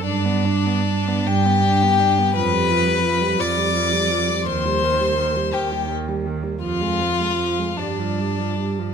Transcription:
<<
  \new Staff \with { instrumentName = "Violin" } { \time 6/8 \key g \phrygian \tempo 4. = 56 d''4. g''4. | b''4. d'''4. | c'''4. g''8 r4 | f''4. d''4. | }
  \new Staff \with { instrumentName = "Violin" } { \time 6/8 \key g \phrygian d'4. g'4. | b'4. d''4. | c''4. g'8 r4 | f'4. d'4. | }
  \new Staff \with { instrumentName = "Viola" } { \clef bass \time 6/8 \key g \phrygian d'16 b16 d'16 b16 d'16 b16 d'16 b16 d'16 b16 d'16 b16 | f16 g16 f16 g16 f16 g16 f16 g16 f16 g16 f16 g16 | ees16 g16 ees16 g16 ees16 g16 ees16 g16 ees16 g16 ees16 g16 | f16 aes16 f16 aes16 f16 aes16 g16 f16 g16 f16 g16 f16 | }
  \new Staff \with { instrumentName = "Cello" } { \clef bass \time 6/8 \key g \phrygian g,4. g,4. | f,4. f,4. | ees,4. ees,4. | f,4. g,4. | }
>>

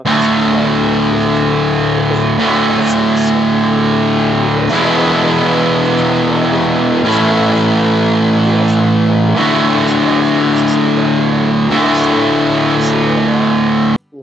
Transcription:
\new Staff \with { instrumentName = "Distorted electric guitar" } { \clef bass \time 6/8 \key d \lydian \tempo 4. = 52 <d, a, d a fis'>2. | <d, a, d a fis'>2. | <e, b, e gis b e'>2. | <a, e a cis' e' a'>2. |
<d, a, d a fis'>2. | <d, a, d a fis'>2. | }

